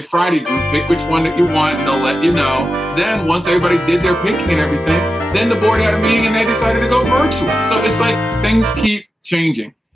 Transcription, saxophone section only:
0.45 0.84 F4 medium
0.45 0.84 C5 medium
0.45 0.84 D5 medium
0.45 0.84 G5 medium
0.88 1.45 D4 medium
0.88 1.45 A4 medium
0.88 1.45 C5 medium
0.88 1.45 F5 medium
1.47 1.75 C4 medium
1.47 1.74 F4 medium
1.47 1.74 A4 medium
1.47 1.74 D5 medium
1.77 1.88 C4 medium
1.77 1.88 F4 medium
1.77 1.88 A4 medium
1.77 1.88 D5 medium
1.90 2.29 D4 medium
1.90 2.29 G4 medium
1.90 2.29 B4 medium
1.90 2.29 E5 medium
2.33 2.58 B3 medium
2.33 2.58 F4 medium
2.33 2.58 G4 medium
2.33 2.58 D5 medium
2.62 3.43 G3 medium
2.62 3.43 D4 medium
2.62 3.43 F4 medium
2.62 3.43 B4 medium
3.60 4.00 G3 medium
3.60 4.00 D4 medium
3.60 4.00 E4 medium
3.60 4.00 A#4 medium
4.03 4.31 F3 medium
4.03 4.31 A#3 medium
4.03 4.30 D4 medium
4.03 4.31 A4 medium
4.31 4.45 G3 medium
4.31 4.45 D4 medium
4.31 4.45 E4 medium
4.31 4.45 A#4 medium
4.47 4.86 A#3 medium
4.47 4.87 E4 medium
4.47 4.87 G4 medium
4.47 4.87 C5 medium
4.89 5.18 A#3 medium
4.89 5.18 E4 medium
4.89 5.17 G4 medium
4.89 5.18 D5 medium
5.19 5.32 D4 medium
5.19 5.31 G4 medium
5.19 5.32 A#4 medium
5.19 5.32 E5 medium
5.32 5.60 A#3 medium
5.32 5.60 E4 medium
5.32 5.60 G4 medium
5.32 5.60 C5 medium
5.61 6.14 A#3 medium
5.61 6.14 E4 medium
5.61 6.14 G4 medium
5.61 6.14 C5 medium
6.18 6.37 D4 medium
6.18 6.37 G4 medium
6.18 6.37 A#4 medium
6.18 6.37 E5 medium
6.39 6.47 A#4 medium
6.46 7.04 A#3 medium
6.46 7.04 E4 medium
6.46 7.03 G4 medium
6.46 7.04 C5 medium
7.04 7.44 C4 medium
7.04 7.44 G4 medium
7.04 7.44 A4 medium
7.04 7.44 D5 medium
7.48 7.76 C4 medium
7.48 7.76 G4 medium
7.48 7.76 A4 medium
7.48 7.77 D#5 loud
7.77 8.62 D#4 medium
7.77 8.62 A4 medium
7.77 8.62 C5 medium
7.77 8.62 F5 loud

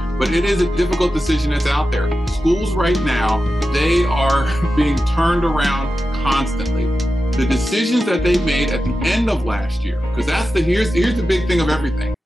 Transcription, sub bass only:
0.00 1.24 F1 loud
1.27 2.25 A#1 medium
2.28 2.57 F1 medium
2.61 3.30 G#1 medium
3.29 3.93 A#1 medium
3.96 5.28 A#1 medium
5.31 6.63 F1 loud
6.66 7.64 A#1 loud
8.18 8.32 G#1 medium
8.34 8.99 F1 loud
9.02 12.14 A#1 medium

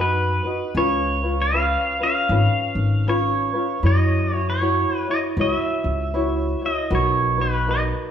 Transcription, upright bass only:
0.00 0.38 F#2 medium
0.75 1.75 C#2 medium
2.29 2.45 G#1 medium
2.75 3.45 G#1 medium
3.83 4.83 F#2 medium
5.37 5.52 C#2 medium
5.84 6.54 C#2 medium
6.91 7.91 B1 medium

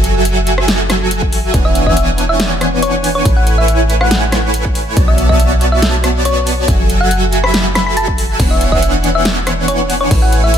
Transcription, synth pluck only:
1.65 1.78 E5 medium
1.87 1.99 E5 medium
2.29 2.42 E5 medium
2.82 2.96 C#5 medium
3.15 3.28 C#5 medium
3.37 3.49 F#5 medium
3.58 3.71 E5 medium
4.01 4.44 F#5 medium
5.08 5.21 E5 medium
5.29 5.42 E5 medium
5.72 5.85 E5 medium
6.25 6.39 C#5 medium
7.01 7.13 F#5 medium
7.44 7.56 B5 medium
7.75 7.82 B5 medium
7.86 7.93 B5 medium
7.97 8.44 A5 medium
8.51 8.63 E5 medium
8.72 8.85 E5 medium
9.15 9.28 E5 loud
9.68 9.81 C#5 medium
10.01 10.13 C#5 medium
10.22 10.35 F#5 medium
10.44 10.56 E5 medium

